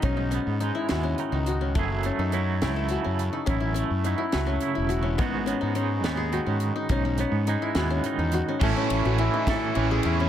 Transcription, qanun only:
\new Staff \with { instrumentName = "Qanun" } { \time 6/8 \key gis \phrygian \tempo 4. = 70 cis'16 dis'16 cis'8 dis'16 e'16 fis'16 cis'8 dis'16 fis'16 cis'16 | a8 cis'16 dis'16 cis'8 e'16 a'16 fis'16 cis'8 dis'16 | cis'16 e'16 cis'8 dis'16 e'16 fis'16 cis'8 e'16 fis'16 cis'16 | b8 cis'16 dis'16 cis'8 dis'16 gis'16 fis'16 cis'8 dis'16 |
cis'16 dis'16 cis'8 dis'16 e'16 fis'16 cis'8 dis'16 fis'16 cis'16 | a16 cis'8 fis'16 e'16 dis'16 e'8 cis'16 gis'16 e'16 cis'16 | }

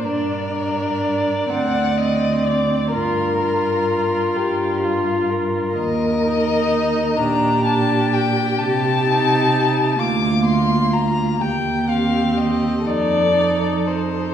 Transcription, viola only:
\new Staff \with { instrumentName = "Viola" } { \time 6/8 \key bes \major \tempo 4. = 42 d'8 d'4 c'8 c'4 | f'8 f'4. f'4 | r8 ees'4 d'8 d'4 | r8 ees'4 bes8 bes4 |
r8 c'4 ees'8 ees'4 | }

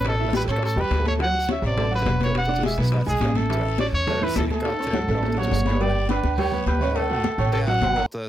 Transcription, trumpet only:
\new Staff \with { instrumentName = "Trumpet" } { \time 4/4 \key d \major \tempo 4 = 208 a'4 b'8 a'8 a'8 b'4 cis''8 | fis''4 e''8 d''4 b'4 cis''8 | fis''4 e''8 r4 gis'4 a'8~ | a'4 d''8 cis''4 b'8 a'8 a'8~ |
a'2~ a'8 cis''4. | d''4 b'4 cis''4 b'4 | a'2 a'8 fis''4. | }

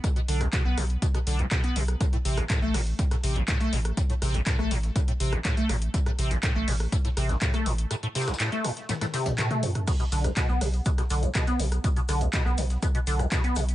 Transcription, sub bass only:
\new Staff \with { instrumentName = "Sub bass" } { \clef bass \time 4/4 \key a \dorian \tempo 4 = 122 r8 b,,8 r16 b,,16 b,,8 r8 b,,8 r8 b,,8 | r8 a,,8 r16 a,,16 a,,8 r8 a,,8 r8 a,,8 | r8 a,,8 r16 a,,16 a,,8 r8 a,,8 r8 a,,8 | r8 a,,8 r16 a,,16 a,,8 r8 a,,8 r8 a,,8 |
r1 | r8 b,,8 r16 b,,16 b,,8 r8 b,,8 r8 b,,8 | r8 b,,8 r16 b,,16 b,,8 r8 b,,8 r8 b,,8 | }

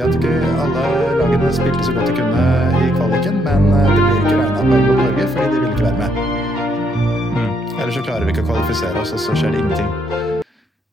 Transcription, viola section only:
\new Staff \with { instrumentName = "Viola section" } { \time 3/4 \key ees \major \tempo 4 = 154 g'8 f'8 e'8 f'8 g'8 bes'8 | aes'8 g'8 f'4 d'4 | c'2. | r4 f'4 ees'4 |
g'4 f'8 d'8 ees'4 | d'2.~ | d'2 r4 | r4 f'4 ees'8 f'8 |
g'4 f'4 a'4 | }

